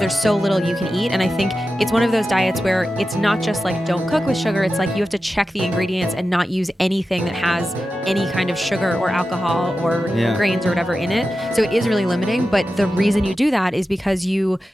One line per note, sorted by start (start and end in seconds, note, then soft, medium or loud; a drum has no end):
0.00 0.15 C#3 medium
0.00 0.21 C#3 medium
0.00 0.19 A3 medium
0.00 0.19 E4 medium
0.00 0.19 G#4 medium
0.00 0.55 E5 medium
0.06 0.22 A4 soft
0.06 0.21 C#5 medium
0.06 0.21 F#5 medium
0.06 pandeiro medium
0.23 0.79 E3 medium
0.23 0.73 E3 medium
0.23 0.48 B3 soft
0.23 0.36 D4 soft
0.23 0.48 D4 soft
0.23 0.36 G#4 soft
0.23 0.48 G#4 medium
0.23 0.37 B4 soft
0.23 0.37 E5 soft
0.23 pandeiro medium
0.38 0.50 G#4 soft
0.38 0.50 B4 medium
0.38 0.51 E5 medium
0.38 pandeiro soft
0.51 0.76 B3 medium
0.51 0.77 D4 medium
0.51 0.77 G#4 medium
0.51 0.88 C#5 medium
0.51 muted cavaquinho stroke soft
0.51 pandeiro medium
0.64 0.79 G#4 medium
0.64 0.79 B4 medium
0.64 0.79 E5 medium
0.64 pandeiro medium
0.81 1.37 B2 medium
0.81 1.19 B2 medium
0.81 1.21 B3 medium
0.81 0.94 D4 medium
0.81 1.21 D4 medium
0.81 0.95 G#4 soft
0.81 1.21 G#4 medium
0.81 0.95 B4 soft
0.81 0.95 E5 medium
0.81 pandeiro medium
0.96 1.23 G#4 medium
0.96 1.22 B4 medium
0.96 1.21 E5 medium
0.96 pandeiro soft
1.09 1.37 E5 medium
1.09 pandeiro medium
1.22 1.37 E3 medium
1.22 1.34 B3 medium
1.22 1.35 D4 medium
1.22 1.38 G#4 medium
1.22 1.35 G#4 medium
1.22 1.37 B4 medium
1.22 1.37 E5 medium
1.22 pandeiro medium
1.39 1.77 B2 loud
1.39 1.95 E3 medium
1.39 1.67 B3 medium
1.39 1.52 D4 medium
1.39 1.67 D4 medium
1.39 1.52 G#4 medium
1.39 1.68 G#4 medium
1.39 1.53 B4 medium
1.39 1.53 E5 soft
1.39 1.69 F#5 medium
1.39 pandeiro medium
1.54 1.66 G#4 soft
1.54 1.66 B4 medium
1.54 1.66 E5 medium
1.54 pandeiro soft
1.66 1.96 G#5 medium
1.66 muted cavaquinho stroke soft
1.66 pandeiro medium
1.79 1.94 B2 medium
1.79 2.21 B3 medium
1.79 2.21 D4 medium
1.79 2.09 G#4 soft
1.79 2.09 B4 medium
1.79 2.09 E5 medium
1.79 pandeiro medium
1.83 2.22 G#4 medium
1.97 2.52 B2 medium
1.97 2.47 B2 medium
1.97 2.10 B5 medium
1.97 pandeiro medium
2.10 2.38 G#4 medium
2.10 2.37 B4 medium
2.10 2.36 E5 medium
2.10 2.38 G#5 medium
2.10 pandeiro soft
2.24 2.44 B3 medium
2.24 2.45 D4 medium
2.24 2.45 G#4 medium
2.24 pandeiro medium
2.38 2.53 G#4 soft
2.38 2.53 B4 medium
2.38 2.52 E5 medium
2.38 2.80 E5 medium
2.38 pandeiro medium
2.54 3.05 A2 medium
2.54 3.11 A3 medium
2.54 2.83 C#4 medium
2.54 2.83 E4 medium
2.54 2.68 G#4 soft
2.54 2.83 G#4 medium
2.54 2.68 C#5 soft
2.54 2.68 E5 medium
2.54 2.68 A5 medium
2.54 pandeiro medium
2.69 2.82 C#5 soft
2.69 2.82 E5 medium
2.69 2.83 A5 medium
2.69 pandeiro soft
2.83 3.11 E5 medium
2.83 muted cavaquinho stroke soft
2.83 pandeiro medium
2.96 3.37 C#4 medium
2.96 3.37 E4 medium
2.96 3.37 G#4 medium
2.96 3.11 C#5 soft
2.96 3.11 E5 medium
2.96 3.11 A5 medium
2.96 pandeiro medium
3.12 3.68 E3 medium
3.12 3.50 E3 medium
3.12 3.26 G#4 soft
3.12 3.26 C#5 soft
3.12 3.27 E5 soft
3.12 3.27 A5 soft
3.12 3.27 A5 medium
3.12 pandeiro medium
3.28 3.54 C#5 soft
3.28 3.54 E5 medium
3.28 3.53 F#5 medium
3.28 3.52 A5 medium
3.28 pandeiro soft
3.40 3.59 C#4 soft
3.40 3.59 E4 medium
3.40 3.59 G#4 medium
3.40 pandeiro medium
3.53 3.68 A2 medium
3.53 3.69 C#5 medium
3.53 3.95 E5 medium
3.53 3.69 E5 medium
3.53 3.68 A5 medium
3.53 pandeiro medium
3.70 4.08 E3 medium
3.70 4.27 A3 medium
3.70 4.10 C#4 medium
3.70 4.11 E4 medium
3.70 3.84 G#4 soft
3.70 4.11 G#4 medium
3.70 3.84 C#5 soft
3.70 3.84 E5 soft
3.70 3.84 A5 medium
3.70 pandeiro medium
3.85 3.97 C#5 medium
3.85 3.98 E5 medium
3.85 3.97 A5 medium
3.85 pandeiro soft
3.97 4.30 E5 medium
3.97 muted cavaquinho stroke soft
3.97 pandeiro medium
4.10 4.26 E3 medium
4.10 4.53 C#4 medium
4.10 4.53 E4 medium
4.10 4.53 G#4 medium
4.10 4.41 C#5 soft
4.10 4.41 E5 soft
4.10 4.40 A5 medium
4.10 pandeiro soft
4.27 4.78 E3 medium
4.27 4.84 E3 medium
4.27 4.43 F#5 medium
4.27 pandeiro medium
4.42 4.70 C#5 medium
4.42 4.70 E5 medium
4.42 4.52 E5 medium
4.42 4.69 A5 medium
4.42 pandeiro soft
4.55 4.82 C#4 soft
4.55 4.82 E4 medium
4.55 4.83 G#4 medium
4.55 pandeiro medium
4.69 4.85 C#5 medium
4.69 4.85 E5 medium
4.69 4.84 A5 medium
4.69 pandeiro medium
4.86 4.97 A2 loud
4.86 4.96 A3 medium
4.86 4.96 C#4 medium
4.86 4.96 E4 medium
4.86 4.96 A4 medium
4.86 4.96 C#5 medium
4.86 4.96 E5 medium
4.86 4.97 E5 medium
4.86 pandeiro medium
5.59 5.70 A2 medium
5.59 5.69 A3 medium
5.59 5.69 C#4 medium
5.59 5.69 E4 medium
5.59 5.69 A4 medium
5.59 5.69 C#5 medium
5.59 5.69 E5 medium
5.59 pandeiro medium
5.72 5.84 A2 medium
5.72 5.82 A3 medium
5.72 5.82 C#4 medium
5.72 5.82 E4 medium
5.72 5.82 A4 medium
5.72 5.82 C#5 medium
5.72 5.82 E5 medium
5.72 pandeiro medium
6.02 6.13 A2 medium
6.02 6.12 A3 medium
6.02 6.12 C#4 medium
6.02 6.12 E4 medium
6.02 6.12 A4 medium
6.02 6.12 C#5 medium
6.02 6.12 E5 medium
6.02 pandeiro medium
7.18 7.77 F#2 loud
7.18 7.74 F#3 medium
7.18 7.43 B3 medium
7.18 7.32 E4 soft
7.18 7.43 E4 soft
7.18 7.32 A4 medium
7.18 7.43 A4 medium
7.18 7.32 C#5 soft
7.18 7.33 F#5 soft
7.18 pandeiro medium
7.33 7.46 A4 medium
7.33 7.46 C#5 medium
7.33 7.46 F#5 medium
7.33 pandeiro soft
7.45 7.86 B3 medium
7.45 7.86 E4 medium
7.45 7.87 A4 medium
7.45 muted cavaquinho stroke soft
7.45 pandeiro medium
7.59 7.75 A4 medium
7.59 7.74 C#5 medium
7.59 7.74 F#5 medium
7.59 pandeiro medium
7.75 8.14 C#3 medium
7.75 8.32 C#3 medium
7.75 7.89 E4 soft
7.75 7.90 A4 soft
7.75 7.90 C#5 soft
7.75 8.64 C#5 medium
7.75 7.90 F#5 soft
7.75 pandeiro medium
7.90 8.16 B3 medium
7.90 8.16 E4 medium
7.90 8.18 A4 medium
7.90 8.16 A4 medium
7.90 8.17 C#5 medium
7.90 8.16 F#5 medium
7.90 pandeiro soft
8.03 pandeiro medium
8.17 8.31 C#3 medium
8.17 8.29 B3 medium
8.17 8.29 E4 medium
8.17 8.33 A4 medium
8.17 8.29 A4 medium
8.17 8.32 C#5 medium
8.17 8.32 F#5 medium
8.17 pandeiro medium
8.34 8.47 C#3 loud
8.34 8.90 F#3 medium
8.34 8.62 B3 medium
8.34 8.47 E4 soft
8.34 8.62 E4 medium
8.34 8.48 A4 medium
8.34 8.62 A4 medium
8.34 8.48 C#5 soft
8.34 8.48 F#5 medium
8.34 pandeiro medium
8.49 8.62 A4 medium
8.49 8.63 C#5 medium
8.49 8.62 F#5 medium
8.49 pandeiro soft
8.62 8.88 C#3 medium
8.62 9.52 E5 loud
8.62 muted cavaquinho stroke soft
8.62 pandeiro medium
8.75 9.01 B3 medium
8.75 9.01 E4 medium
8.75 9.02 A4 medium
8.75 9.06 A4 medium
8.75 9.05 C#5 medium
8.75 9.05 F#5 medium
8.75 pandeiro medium
8.91 9.48 C#3 medium
8.91 9.17 F#3 medium
8.91 pandeiro medium
9.06 9.46 B3 medium
9.06 9.46 E4 medium
9.06 9.46 A4 medium
9.06 9.34 A4 medium
9.06 9.34 C#5 medium
9.06 9.33 F#5 medium
9.06 pandeiro soft
9.18 pandeiro medium
9.32 9.49 A4 medium
9.32 9.49 C#5 medium
9.32 9.48 F#5 medium
9.32 pandeiro medium
9.49 10.05 C#3 medium
9.49 10.08 C#3 loud
9.49 9.67 G3 medium
9.49 9.68 B3 medium
9.49 9.68 E4 medium
9.49 9.63 G4 soft
9.49 10.09 B4 medium
9.49 9.64 B4 soft
9.49 9.64 C#5 medium
9.49 9.64 E5 medium
9.49 pandeiro medium
9.64 9.78 B4 medium
9.64 9.78 C#5 medium
9.64 9.78 E5 medium
9.64 pandeiro soft
9.77 10.06 G3 medium
9.77 10.06 B3 medium
9.77 10.07 E4 medium
9.77 muted cavaquinho stroke soft
9.77 pandeiro medium
9.91 10.07 B4 medium
9.91 10.06 C#5 medium
9.91 10.06 E5 medium
9.91 pandeiro medium
10.07 10.64 C#3 medium
10.07 10.45 G3 medium
10.07 10.21 G4 soft
10.07 10.22 B4 soft
10.07 10.94 C#5 medium
10.07 10.22 C#5 soft
10.07 10.21 E5 medium
10.07 pandeiro medium
10.22 10.48 G3 medium
10.22 10.48 B3 medium
10.22 10.48 E4 medium
10.22 10.50 B4 medium
10.22 10.49 C#5 medium
10.22 10.49 E5 medium
10.22 pandeiro soft
10.35 pandeiro medium
10.49 11.04 E3 medium
10.49 10.62 F3 medium
10.49 11.04 A#3 medium
10.49 11.04 C#4 medium
10.49 10.65 B4 medium
10.49 10.64 C#5 medium
10.49 10.64 E5 medium
10.49 pandeiro medium
10.65 11.21 F#2 medium
10.65 10.78 F#3 loud
10.65 10.79 E4 soft
10.65 10.80 A#4 medium
10.65 10.80 C#5 medium
10.65 10.79 F#5 medium
10.65 pandeiro medium
10.80 10.92 A#4 medium
10.80 10.93 C#5 medium
10.80 10.93 F#5 medium
10.80 pandeiro soft
10.93 11.19 C#3 medium
10.93 11.84 E5 loud
10.93 muted cavaquinho stroke soft
10.93 pandeiro medium
11.06 11.33 E3 medium
11.06 11.33 A#3 medium
11.06 11.33 C#4 medium
11.06 11.36 A#4 medium
11.06 11.36 C#5 medium
11.06 11.35 F#5 medium
11.06 pandeiro medium
11.23 11.48 C3 medium
11.23 11.79 C#3 medium
11.23 pandeiro medium
11.38 11.78 E3 medium
11.38 11.78 A#3 medium
11.38 11.78 C#4 medium
11.38 11.64 A#4 medium
11.38 11.64 C#5 medium
11.38 11.63 F#5 medium
11.38 pandeiro soft
11.51 pandeiro medium
11.64 11.80 A#4 medium
11.64 11.79 C#5 medium
11.64 11.79 F#5 medium
11.64 pandeiro medium
11.81 12.40 B2 loud
11.81 12.37 B2 medium
11.81 12.06 A3 medium
11.81 11.95 D4 soft
11.81 12.06 D4 medium
11.81 12.06 F#4 medium
11.81 11.95 A4 soft
11.81 11.95 B4 medium
11.81 12.69 B4 medium
11.81 11.95 D5 medium
11.81 pandeiro medium
11.96 12.09 A4 medium
11.96 12.09 B4 medium
11.96 12.09 D5 medium
11.96 pandeiro soft
12.09 12.37 A3 medium
12.09 12.37 D4 medium
12.09 12.38 F#4 medium
12.09 muted cavaquinho stroke soft
12.09 pandeiro medium
12.23 12.38 A4 medium
12.23 12.38 B4 medium
12.23 12.37 D5 medium
12.23 pandeiro medium
12.38 12.94 F#2 medium
12.38 12.77 F#3 medium
12.38 12.53 D4 soft
12.38 12.53 A4 soft
12.38 12.53 B4 soft
12.38 12.53 D5 medium
12.38 pandeiro medium
12.54 12.78 A3 medium
12.54 12.78 D4 medium
12.54 12.79 F#4 medium
12.54 12.82 A4 medium
12.54 12.81 B4 medium
12.54 12.80 D5 medium
12.54 pandeiro soft
12.67 pandeiro medium
12.80 12.94 F#3 medium
12.80 12.92 A3 medium
12.80 12.92 D4 medium
12.80 12.92 F#4 medium
12.80 12.96 A4 medium
12.80 12.96 B4 medium
12.80 12.96 D5 medium
12.80 pandeiro medium
12.97 13.36 B2 medium
12.97 13.10 F#3 loud
12.97 13.24 A3 medium
12.97 13.25 D4 medium
12.97 13.11 D4 soft
12.97 13.25 F#4 medium
12.97 13.11 A4 medium
12.97 13.11 B4 medium
12.97 13.12 D5 medium
12.97 pandeiro medium
13.13 13.25 A4 medium
13.13 13.25 B4 medium
13.13 13.26 D5 medium
13.13 pandeiro soft
13.25 13.36 F#3 medium
13.25 muted cavaquinho stroke soft
13.25 pandeiro medium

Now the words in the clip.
there's so little you can eat, and I think it's one of those diets where it's not just like don't cook with sugar. It's like you have to check the ingredients and not use anything that has any kind of sugar or alcohol or Yeah. grains or whatever in it. So it is really limiting. But the reason you do that is because you